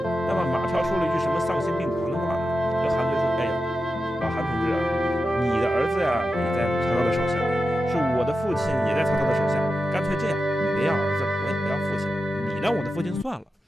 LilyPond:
<<
  \new Staff \with { instrumentName = "Flute" } { \time 4/4 \key a \phrygian \tempo 4 = 56 e''4.~ e''16 r16 e''2 | \key g \mixolydian g''4 g''4 f''4.~ f''16 r16 | d''4 d''2~ d''8 r8 | }
  \new Staff \with { instrumentName = "Oboe" } { \time 4/4 \key a \phrygian c''4.~ c''16 r16 c''2 | \key g \mixolydian g'4 g'4 a'4.~ a'16 r16 | b'4 b'2~ b'8 r8 | }
  \new Staff \with { instrumentName = "Clarinet" } { \time 4/4 \key a \phrygian f'2.~ f'8. r16 | \key g \mixolydian e'4 g'4 f'4 a'4 | g'2.~ g'8 r8 | }
  \new Staff \with { instrumentName = "Harp" } { \time 4/4 \key a \phrygian <f, a a' c''>16 c16 a16 e'16 c''16 a'16 e'16 a16 f,16 c16 a16 e'16 c''16 a'16 e'16 a16 | \key g \mixolydian e,16 b,16 b16 g'16 e''16 b'8 b16 f,16 c16 a16 f'16 c''16 a'16 f'16 a16 | g,16 d16 g16 d'16 b'16 g'16 d'16 g16 g,16 d16 g16 d'16 b'16 g'16 d'16 g16 | }
  \new Staff \with { instrumentName = "Bassoon" } { \time 4/4 \key a \phrygian a4. g8 a2 | \key g \mixolydian r8 f8 g4 c'4 b8 a8 | a4 g2 r4 | }
>>